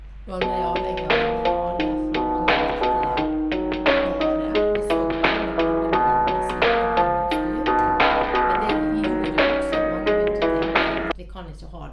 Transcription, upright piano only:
0.41 B2
0.74 F#3
1.10 A#3
1.45 F3
1.79 D#3
2.15 B2
2.48 C#2
2.81 B2
3.18 D#3
3.52 F#3
3.87 C#4
4.20 D#4
4.54 G#3
4.90 E3
5.23 F#2
5.58 E3
5.93 B2
6.26 F#3
6.62 A#3
6.97 F3
7.31 D#3
7.68 B2
8.01 C#2
8.33 B2
8.70 D#3
9.04 F#3
9.39 C#4
9.72 D#4
10.06 G#3
10.42 E3
10.75 F#2

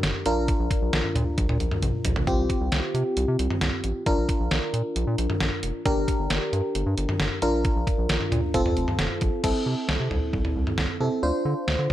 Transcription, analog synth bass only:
0.03 G1
0.26 A#1
0.59 A#1
0.82 A#1
0.93 A#1
1.15 A#2
1.38 A#1
1.49 A#2
1.60 A#1
1.83 A#1
2.05 A#1
2.27 C2
2.38 C2
2.61 C2
2.72 C2
2.94 C3
3.17 C2
3.28 C3
3.39 C2
3.62 C2
3.84 A1
4.06 A#1
4.18 A#1
4.40 A#1
4.51 A#1
4.74 A#2
4.96 A#1
5.07 A#2
5.18 A#1
5.41 A#1
5.63 F1
5.86 G1
5.97 G1
6.19 G1
6.30 G1
6.53 G2
6.75 G1
6.86 G2
6.97 G1
7.20 G1
7.42 A#1
7.76 A#1
7.98 A#1
8.09 A#1
8.32 A#2
8.54 F1
8.65 F2
8.77 F1
8.99 F1
9.22 A#1
9.44 C2
9.66 C3
9.89 C2
10.00 C3
10.11 C2
10.33 C2
10.56 C2
10.78 C2
11.00 C3
11.23 D2
11.45 D3
11.68 D2
11.79 D3

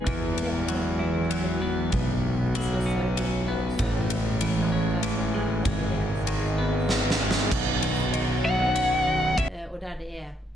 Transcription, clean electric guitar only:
Already playing: B3
0.06 E3
0.68 F#3
0.99 E4
1.30 F#3
1.62 B3
1.93 B2
2.55 F#3
2.86 C#4
3.17 F#3
3.48 B3
3.79 A2
4.41 E3
4.72 C#4
5.03 E3
5.34 G#3
5.65 G#2
6.27 D#3
6.58 B3
6.89 D#3
7.20 G#3
7.51 B2
7.82 D#3
8.13 D#3
8.44 F#3
8.75 C#4
9.07 D#3
9.37 C#3

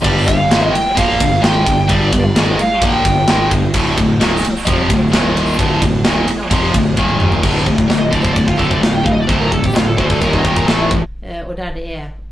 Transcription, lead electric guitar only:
0.03 D5
0.26 F5
0.73 G5
0.98 F5
1.43 G5
1.91 D5
2.61 F5
2.83 G5
7.99 D#5
8.12 D5
8.22 C5
8.33 D5
8.45 F4
8.57 A4
8.71 D5
8.84 F5
8.93 G5
9.05 F5
9.12 D#5
9.21 D5
9.27 C5
9.41 A#4
9.53 A4
9.66 G4
9.75 F4
9.86 A4
9.98 C5
10.09 A4
10.21 A#4
10.34 D#4
10.44 G4
10.56 A#4
10.67 A4
10.77 E4

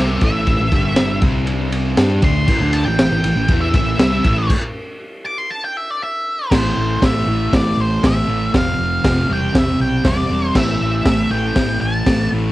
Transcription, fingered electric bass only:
Already playing: C2
0.21 A1
0.60 A1
0.71 G1
1.22 C2
1.98 G2
2.23 D2
2.48 A1
2.60 D2
2.85 A1
3.11 A1
3.23 A1
3.35 A1
3.49 E2
3.74 A1
3.98 C2
4.24 A1
6.52 A1
6.77 A1
7.02 A1
7.26 A1
7.53 A1
7.77 A1
8.04 A1
8.28 A1
8.54 F1
8.79 F1
9.04 F1
9.29 E1
9.54 E1
9.80 B1
10.05 E1
10.30 E1
10.55 A1
10.81 A1
11.06 A1
11.30 A1
11.56 A1
11.82 A1
12.06 A1
12.32 A1

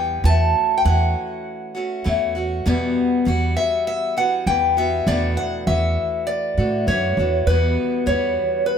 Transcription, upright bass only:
Already playing: E2
0.24 E2
0.85 E2
2.06 E2
2.66 E2
3.27 E2
4.46 E2
5.07 E2
5.67 E2
6.58 A2
6.87 F#2
7.17 E2
7.47 E2
8.07 E2

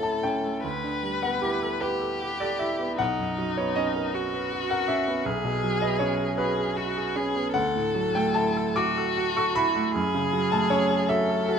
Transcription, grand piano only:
Already playing: D2 A2 A3 C#4 E4 A4 C#5 E5 F#5 A5
0.03 E4 A5
0.23 C#4 G5
0.43 A3
0.64 D2
0.84 D3
1.03 G3
1.23 B3 F#5
1.42 E4 G4
1.63 A4
1.81 G4 B4
2.01 A4
2.22 G4
2.40 A4 D5
2.59 E4 E5
2.79 B3
2.98 B1 F#5
3.19 F#2
3.38 F#3
3.57 B3 C#5
3.75 C#4 D#5
3.96 A#4
4.15 F#4
4.34 B4
4.53 F#4
4.71 A#4 F#5
4.88 C#4 E5
5.08 B3
5.26 B1
5.44 B2
5.64 F#3
5.81 B3 D#5
5.99 C#4 C#5
6.19 G#4
6.38 F#4 B4
6.58 G#4
6.77 F#4
6.97 G#4
7.16 C#4
7.36 B3
7.54 D2 F#5
7.75 A2
7.95 F#3
8.15 A3 G5
8.34 E4 A5
8.57 A4
8.76 F#4 D6
8.98 A4
9.17 F#4
9.37 A4 C#6
9.55 E4 B5
9.76 A3
9.95 F#2
10.15 C#3
10.33 F#3
10.52 A3 A5
10.70 C#4 C#5
10.91 G#4
11.09 F#4 E5
11.29 A4
11.49 F#4

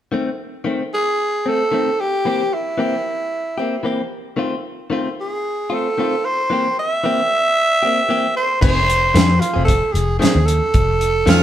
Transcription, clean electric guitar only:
0.12 D#3 A3 C4
0.64 D#3 A3 C4
1.46 A3 C4
1.72 D#3 A3 C4
2.25 E3 A#3 C4 G4
2.78 E3 A#3 C4 G4
3.58 A#3 C4 G4
3.83 E3 A#3 C4 G4
4.37 D#3 A3 C4 F4
4.90 D#3 A3 C4 F4
5.70 A3 C4 F4
5.98 D#3 A3 C4 F4
6.50 E3 A#3 C4 G4
7.04 E3 A#3 C4 G4
7.83 A#3 C4 G4
8.09 E3 A#3 C4 G4
8.61 D#3 A3 C4 G#4
9.14 D#3 A3 C4 G#4
9.54 A3 C4 G#4
10.19 D#3 A3 C4 G#4
11.26 D#3 A3 C4 G#4

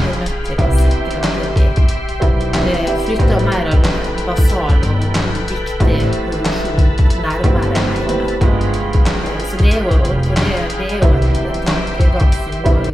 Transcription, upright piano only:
Already playing: G2 F3 G#3 B3
0.58 C3 G3 B3 E4
2.20 G3 B3 C4 E4
2.53 C3 G3 B3 E4
2.87 C3 G3 B3 E4
3.19 A2 G3 B3 C4
5.80 A2 G3 B3 C4
7.44 A2 G3 B3 C4
7.74 A2 G3 B3 C4
8.06 A2 G3 B3 C4
8.41 G2 F3 G#3 B3
11.02 C3 G3 B3 E4
12.64 G3 B3 C4 E4

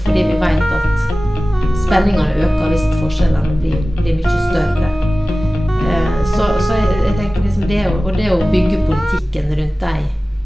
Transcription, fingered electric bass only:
0.07 G#1
0.47 F#1
0.84 G#1
1.24 G#1
1.63 D#2
2.03 B1
2.41 G#1
2.82 G#1
3.21 F#1
3.60 C#2
3.87 muted fingered electric bass stroke
3.99 G#1
4.25 G#1
4.65 F#1
5.03 G#1
5.43 G#1
5.81 D#2
6.21 B1
6.59 G#1
6.98 G#1
7.37 F#1
7.77 C#2
8.02 muted fingered electric bass stroke
8.14 G#1
8.40 G#1
8.80 F#1

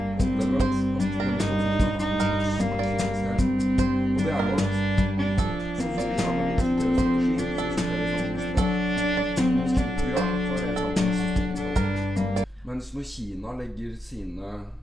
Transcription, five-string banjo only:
Already playing: D5
0.60 C5
1.20 A#4
2.20 A#4
2.79 D5
3.79 C5
4.39 A#4
5.39 A4
5.98 D5
6.98 C5
7.58 A4
8.58 A4
9.17 D5
10.17 C5
10.76 A4
11.76 A#4
12.36 D5

